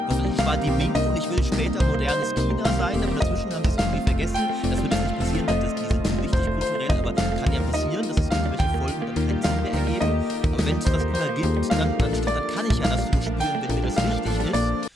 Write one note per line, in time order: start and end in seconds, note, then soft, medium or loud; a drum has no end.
0.00 3.18 C3 medium
0.00 3.18 G3 medium
0.00 0.11 A#3 medium
0.00 3.18 A#3 medium
0.00 0.11 C4 medium
0.00 0.11 D#4 medium
0.00 3.18 D#4 medium
0.00 0.11 G4 medium
0.00 0.12 A#4 medium
0.00 0.41 G5 loud
0.10 0.31 C2 medium
0.10 0.64 A#3 medium
0.10 0.64 C4 medium
0.10 0.64 D#4 medium
0.10 0.64 G4 medium
0.10 0.65 A#4 medium
0.10 muted clean electric guitar stroke medium
0.10 closed hi-hat medium
0.25 0.35 G3 medium
0.39 0.59 C2 loud
0.39 0.51 D#3 medium
0.39 0.51 C4 medium
0.39 0.51 G4 medium
0.39 0.97 F5 loud
0.39 snare loud
0.39 closed hi-hat loud
0.39 tambourine medium
0.53 0.63 A#3 medium
0.67 0.88 B1 loud
0.67 0.91 D#3 loud
0.67 0.91 C4 loud
0.67 0.91 G4 loud
0.67 muted clean electric guitar stroke soft
0.67 open hi-hat medium
0.81 0.91 G3 medium
0.81 closed hi-hat medium
0.95 1.16 C2 loud
0.95 1.67 A#3 medium
0.95 1.05 C4 medium
0.95 1.67 C4 medium
0.95 1.67 D#4 medium
0.95 1.67 G4 medium
0.95 1.67 A#4 medium
0.95 1.76 D#5 loud
0.95 closed hi-hat medium
1.24 muted clean electric guitar stroke soft
1.24 closed hi-hat medium
1.38 1.48 C2 medium
1.38 1.48 A#3 medium
1.38 kick loud
1.52 1.72 C2 loud
1.52 snare loud
1.52 closed hi-hat medium
1.52 tambourine medium
1.66 1.76 G3 medium
1.80 2.11 C2 loud
1.80 2.06 C5 medium
1.80 muted clean electric guitar stroke soft
1.80 kick loud
1.80 closed hi-hat medium
1.95 2.04 A#3 medium
2.08 2.67 C5 loud
2.08 closed hi-hat medium
2.22 2.32 A#3 medium
2.37 2.57 C2 loud
2.37 2.90 A#3 medium
2.37 2.90 C4 medium
2.37 2.90 D#4 medium
2.37 2.91 G4 medium
2.37 2.91 A#4 medium
2.37 muted clean electric guitar stroke soft
2.37 closed hi-hat medium
2.50 2.60 G3 medium
2.65 2.86 C2 loud
2.65 2.77 D#3 medium
2.65 2.77 C4 medium
2.65 2.77 G4 loud
2.65 3.04 F5 loud
2.65 snare loud
2.65 closed hi-hat loud
2.65 tambourine medium
2.79 2.89 A#3 medium
2.93 3.14 E1 medium
2.93 3.18 D#3 loud
2.93 3.18 C4 loud
2.93 3.18 G4 loud
2.93 muted clean electric guitar stroke soft
2.93 open hi-hat medium
3.08 3.17 G3 medium
3.20 3.42 F1 loud
3.20 3.32 F3 medium
3.20 3.93 A3 medium
3.20 7.42 A3 medium
3.20 3.93 C4 medium
3.20 5.46 C4 medium
3.20 7.42 F4 medium
3.20 3.93 F4 medium
3.20 3.93 A4 medium
3.20 3.93 C5 medium
3.20 3.74 D#5 loud
3.20 kick loud
3.20 closed hi-hat medium
3.51 muted clean electric guitar stroke soft
3.51 closed hi-hat medium
3.65 3.75 F1 loud
3.65 3.74 A3 medium
3.65 kick loud
3.65 closed hi-hat medium
3.78 3.99 F1 medium
3.78 4.31 F5 loud
3.78 snare loud
3.78 closed hi-hat medium
3.78 tambourine medium
3.93 4.03 G3 medium
4.07 4.38 F1 loud
4.07 muted clean electric guitar stroke soft
4.07 kick medium
4.07 closed hi-hat medium
4.21 4.31 A3 medium
4.34 4.93 G5 loud
4.34 closed hi-hat medium
4.50 4.59 A3 medium
4.63 4.84 F1 loud
4.63 5.17 A3 medium
4.63 5.17 C4 medium
4.63 5.17 F4 medium
4.63 5.17 A4 medium
4.63 5.17 D5 medium
4.63 muted clean electric guitar stroke soft
4.63 closed hi-hat medium
4.78 4.88 G3 medium
4.91 5.12 F1 loud
4.91 5.04 F3 medium
4.91 5.04 C4 medium
4.91 5.04 A4 medium
4.91 5.50 F5 loud
4.91 snare loud
4.91 closed hi-hat loud
4.91 tambourine medium
5.06 5.16 A3 medium
5.20 5.41 E1 loud
5.20 5.44 F3 loud
5.20 5.44 C4 loud
5.20 5.44 A4 loud
5.20 muted clean electric guitar stroke soft
5.20 open hi-hat medium
5.35 5.44 F3 medium
5.35 closed hi-hat soft
5.48 5.69 F1 loud
5.48 7.45 D3 medium
5.48 5.58 F3 medium
5.48 6.19 A3 medium
5.48 6.19 C4 medium
5.48 6.20 F4 medium
5.48 6.20 A4 medium
5.48 6.20 C5 medium
5.48 6.29 D#5 loud
5.48 closed hi-hat medium
5.77 muted clean electric guitar stroke soft
5.77 closed hi-hat medium
5.91 6.01 F1 loud
5.91 6.00 A3 medium
5.91 kick loud
5.91 closed hi-hat medium
6.04 6.26 F1 loud
6.04 snare loud
6.04 closed hi-hat medium
6.04 tambourine medium
6.19 6.29 G3 medium
6.33 6.64 F1 loud
6.33 6.60 C5 medium
6.33 muted clean electric guitar stroke soft
6.33 kick loud
6.33 closed hi-hat medium
6.47 6.57 A3 medium
6.61 6.91 C5 medium
6.61 closed hi-hat medium
6.75 6.85 A3 medium
6.89 7.10 F1 loud
6.89 7.43 A3 medium
6.89 7.43 C4 medium
6.89 7.43 F4 medium
6.89 7.43 A4 medium
6.89 7.43 C5 medium
6.89 6.96 D#5 medium
6.89 muted clean electric guitar stroke soft
6.89 kick loud
6.89 closed hi-hat medium
7.04 7.14 G3 medium
7.17 7.39 F1 loud
7.17 7.30 F3 medium
7.17 7.30 C4 medium
7.17 7.30 A4 loud
7.17 7.57 F5 loud
7.17 snare loud
7.17 closed hi-hat loud
7.17 tambourine medium
7.32 7.42 A3 medium
7.46 7.87 D#2 loud
7.46 11.95 D#3 medium
7.46 7.71 G3 medium
7.46 8.37 A#3 medium
7.46 14.22 A#3 medium
7.46 8.37 D#4 medium
7.46 9.71 F4 medium
7.46 8.37 F4 medium
7.46 7.71 F4 loud
7.46 11.95 G4 medium
7.46 8.37 G4 medium
7.46 7.71 A#4 loud
7.46 8.37 A#4 medium
7.46 muted clean electric guitar stroke soft
7.46 kick loud
7.46 open hi-hat medium
7.60 7.70 F3 medium
7.74 7.84 D#4 loud
7.74 8.27 D#5 loud
7.74 closed hi-hat medium
8.03 muted clean electric guitar stroke soft
8.03 closed hi-hat medium
8.17 8.28 D#2 loud
8.17 8.27 A#3 medium
8.17 kick loud
8.17 closed hi-hat medium
8.30 8.52 D#2 loud
8.30 8.60 F5 loud
8.30 snare loud
8.30 closed hi-hat medium
8.30 tambourine medium
8.46 8.55 G3 medium
8.59 8.90 D#2 loud
8.59 9.47 G5 loud
8.59 muted clean electric guitar stroke soft
8.59 kick loud
8.59 closed hi-hat medium
8.74 8.84 A#3 medium
8.88 closed hi-hat medium
9.02 9.12 A#3 medium
9.15 9.37 D#2 loud
9.15 9.69 A#3 medium
9.15 9.70 D#4 medium
9.15 9.70 F4 medium
9.15 9.70 G4 medium
9.15 9.70 A#4 medium
9.15 muted clean electric guitar stroke soft
9.15 closed hi-hat medium
9.31 9.40 G3 medium
9.43 9.65 D#2 loud
9.43 9.57 G3 medium
9.43 9.57 F4 medium
9.43 9.57 A#4 medium
9.43 10.02 F5 loud
9.43 snare loud
9.43 closed hi-hat loud
9.43 tambourine medium
9.59 9.68 A#3 medium
9.73 9.94 D2 loud
9.73 9.97 G3 medium
9.73 11.97 D#4 medium
9.73 9.97 F4 loud
9.73 9.97 A#4 loud
9.73 muted clean electric guitar stroke soft
9.73 open hi-hat medium
9.87 9.97 G3 medium
10.01 10.22 D#2 loud
10.01 10.72 A#3 medium
10.01 10.11 D#4 medium
10.01 10.73 D#4 medium
10.01 10.73 F4 medium
10.01 10.73 G4 medium
10.01 10.08 A4 medium
10.01 10.88 D#5 loud
10.01 closed hi-hat medium
10.09 10.76 A#4 medium
10.30 muted clean electric guitar stroke soft
10.30 closed hi-hat medium
10.44 10.54 D#2 medium
10.44 10.53 A#3 medium
10.44 kick loud
10.44 closed hi-hat medium
10.58 10.79 D#2 medium
10.58 snare loud
10.58 closed hi-hat medium
10.58 tambourine medium
10.72 10.82 G3 medium
10.85 11.17 D#2 loud
10.85 11.12 C5 medium
10.85 muted clean electric guitar stroke soft
10.85 kick loud
10.85 closed hi-hat medium
11.01 11.10 A#3 medium
11.14 11.72 C5 medium
11.14 closed hi-hat medium
11.29 11.39 A#3 medium
11.43 11.63 D#2 loud
11.43 11.96 A#3 medium
11.43 11.96 D#4 medium
11.43 11.96 F4 medium
11.43 11.97 G4 medium
11.43 11.50 G#4 medium
11.43 muted clean electric guitar stroke soft
11.43 closed hi-hat medium
11.50 11.98 A4 medium
11.57 11.67 G3 medium
11.70 11.92 D#2 loud
11.70 11.83 G3 medium
11.70 11.83 F4 medium
11.70 11.83 A#4 loud
11.70 12.10 F5 loud
11.70 snare loud
11.70 closed hi-hat loud
11.70 tambourine medium
11.85 11.95 A#3 medium
11.98 12.40 A#1 loud
11.98 12.23 F3 loud
11.98 14.88 F3 medium
11.98 12.89 A#3 medium
11.98 12.90 D4 medium
11.98 14.88 D4 medium
11.98 12.23 D4 loud
11.98 12.90 F4 medium
11.98 12.23 A4 loud
11.98 12.90 A4 medium
11.98 12.90 A#4 medium
11.98 muted clean electric guitar stroke soft
11.98 kick loud
11.98 open hi-hat medium
12.13 12.23 A3 medium
12.27 12.37 A#3 medium
12.27 12.86 D5 loud
12.27 closed hi-hat medium
12.56 muted clean electric guitar stroke soft
12.56 closed hi-hat medium
12.70 12.81 A#1 loud
12.70 12.80 A3 medium
12.70 kick loud
12.84 13.05 A#1 loud
12.84 13.42 F5 loud
12.84 snare loud
12.84 closed hi-hat medium
12.84 tambourine medium
12.99 13.08 G3 medium
13.12 13.43 A#1 loud
13.12 muted clean electric guitar stroke soft
13.12 kick loud
13.12 closed hi-hat medium
13.27 13.36 A3 medium
13.40 13.99 G5 loud
13.40 closed hi-hat medium
13.55 13.65 A3 medium
13.68 13.90 A#1 loud
13.68 14.22 A#3 medium
13.68 14.22 D4 medium
13.68 14.23 F4 medium
13.68 14.23 A4 medium
13.68 14.23 A#4 medium
13.68 muted clean electric guitar stroke soft
13.68 closed hi-hat medium
13.84 13.93 G3 medium
13.96 14.18 A#1 loud
13.96 14.10 F3 medium
13.96 14.10 D4 medium
13.96 14.10 A4 medium
13.96 14.55 F5 loud
13.96 snare loud
13.96 closed hi-hat loud
13.96 tambourine medium
14.12 14.21 A3 medium
14.26 14.46 A1 loud
14.26 14.50 F3 loud
14.26 14.88 C4 medium
14.26 14.50 D4 loud
14.26 14.50 A4 loud
14.26 muted clean electric guitar stroke soft
14.26 open hi-hat medium
14.40 14.50 G3 medium
14.40 closed hi-hat medium
14.53 14.74 A#1 loud
14.53 14.88 A#3 medium
14.53 14.64 A#3 loud
14.53 14.88 D4 medium
14.53 14.88 F4 medium
14.53 14.88 A4 medium
14.53 14.88 A#4 medium
14.53 14.88 D5 medium
14.53 closed hi-hat medium
14.82 muted clean electric guitar stroke soft
14.82 closed hi-hat medium